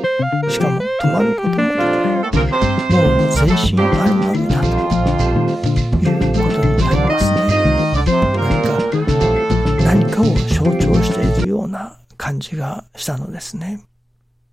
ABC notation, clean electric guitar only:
X:1
M:4/4
L:1/16
Q:"Swing 16ths" 1/4=105
K:Cdor
V:1 name="Clean electric guitar" clef=bass
z C, D,2 F,2 z E, z2 F,2 z2 G,2 | D,2 G,2 z E, E,2 F,2 z E, G,2 E, D,- | D, z F, D,2 E,2 D,2 z F, D, F,2 D, F, | D,2 G,2 z E, E,2 F,2 z E, z2 E, D,- |
D, z F, D,2 E,2 D,2 z F, D, F,2 C, F, |]